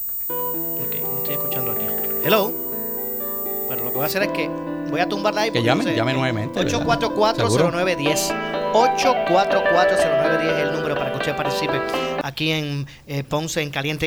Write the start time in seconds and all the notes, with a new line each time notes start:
0.29 E2 B4
0.54 E3
0.78 A3
1.03 G4
1.28 D5
1.52 G4
1.76 A3
1.99 G4
2.23 E2 B4
2.48 E3
2.72 A3
2.97 G4
3.20 D5
3.46 G4
3.71 A3
3.95 G4
4.20 E2 E3 D4 E4 C5
4.43 E3
4.67 D4
4.92 E4
5.16 C5
5.40 E4
5.64 D4
5.88 E4
6.13 E2 C5
6.36 E3
6.61 D4
6.84 E4
7.10 C5
7.34 E4
7.59 D4
7.82 E4
8.06 E2 G3
8.30 A3 E4
8.53 G3 B4
8.80 G4 G5
9.02 G3 A3 F#5
9.17 E5
9.27 G4
9.50 G3 B4 C5
9.66 D5
9.75 E4 G4
9.99 E2 G3 E5
10.24 A3 E4 C5
10.49 G3 G4 B4
10.74 G4
10.96 G3 A3
11.20 G4
11.45 G3 B4
11.69 E4 G4
11.94 E2 C4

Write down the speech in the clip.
Ok, no estoy escuchando aquí. Hello. Bueno, lo que voy a hacer es que voy a tumbarla ahí. Que llame, no sé. llame nuevamente. ¿verdad? 8440910. 8440910 es el número para que usted participe aquí en eh, Ponce en Caliente.